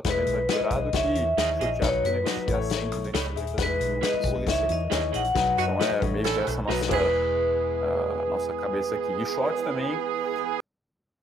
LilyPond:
<<
  \new Staff \with { instrumentName = "Vibraphone" } { \time 4/4 \key e \major \tempo 4 = 136 b'4 dis''4 e''4. dis''8 | cis''8 b'4 r2 r8 | b'4 dis''4 e''8 dis''4 fis''8~ | fis''8 dis''4 r2 b'8~ |
b'1~ | b'1 | }
  \new Staff \with { instrumentName = "Clean electric guitar" } { \time 4/4 \key e \major r4 <e' gis' b'>16 r4. r16 <e' gis' dis''>16 r16 <e' gis' dis''>8 | r4 <dis' fis' b'>16 r4. r16 <e' a' cis''>16 r8. | r4 <e' gis' b'>16 r4. r16 <e' gis' dis''>16 r16 <e' gis' dis''>8 | r4 <fis' b' dis''>16 r4. r16 <dis' fis' b'>16 r16 <e' gis' b'>8~ |
<e' gis' b'>1~ | <e' gis' b'>1 | }
  \new Staff \with { instrumentName = "Grand piano" } { \time 4/4 \key e \major << { r1 | r2. <dis'' b''>8 <gis' e''>8~ | <gis' e''>8 r2. r8 | r1 |
r1 | r1 | } \\ { <gis e' b'>8 r8 <gis e' b'>8 r8 <dis e cis''>8 r8 <e dis' cis''>8 r8 | <fis dis' b'>8 r8 <fis dis' b'>8 <a e' b' cis''>4 r4. | <g gis e' b'>8 r8 <gis e' b'>8 r8 <e dis' cis''>8 r8 <e dis' cis''>8 r8 | <fis dis' b'>8 r8 <fis dis' b'>8 <a e' cis''>4 r8 <fis dis' b'>8 <gis e' b'>8~ |
<gis e' b'>1~ | <gis e' b'>1 | } >> }
  \new Staff \with { instrumentName = "Horn section" } { \time 4/4 \key e \major r1 | r1 | r1 | r8 <b dis' fis'>16 r4 r16 <cis' e' a'>8. r8. <e b gis'>8~ |
<e b gis'>1~ | <e b gis'>1 | }
  \new Staff \with { instrumentName = "Fingered electric bass" } { \clef bass \time 4/4 \key e \major e,,8 b,,8 r8 b,,8 cis,8 e,8 dis,8 ais,,8 | b,,8 fis,8 r8 a,,4 b,,8 cis,8 dis,,8 | e,,8 b,,8 r8 b,,8 cis,8 e,8 dis,8 ais,,8 | b,,8 fis,8 r8 a,,4 b,,8 b,,8 e,,8~ |
e,,1~ | e,,1 | }
  \new DrumStaff \with { instrumentName = "Drums" } \drummode { \time 4/4 <hh bd sn>8 hh8 <hh sn>8 <hh bd>8 <hh bd sn>8 hh8 <hh sn>8 hh8 | <hh bd sn>8 hh8 <hh sn>8 <hh bd>8 <hh sn>8 hh16 hh16 <hh sn>8 hh16 hh16 | <hh bd sn>8 hh8 <hh sn>8 <hh bd>8 <hh bd sn>8 hh8 <hh sn>8 hh16 hh16 | <hh bd sn>8 hh8 <hh sn>8 <hh bd>8 <hh sn>8 hh8 sn16 sn16 <cymc bd>8 |
r4 r4 r4 r4 | r4 r4 r4 r4 | }
>>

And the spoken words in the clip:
até mesmo vai piorar do que shortear porque negociar 100, 200, 300 vezes lucro Sim. ou receita, né? Então é meio que essa nossa a nossa cabeça aqui. E short também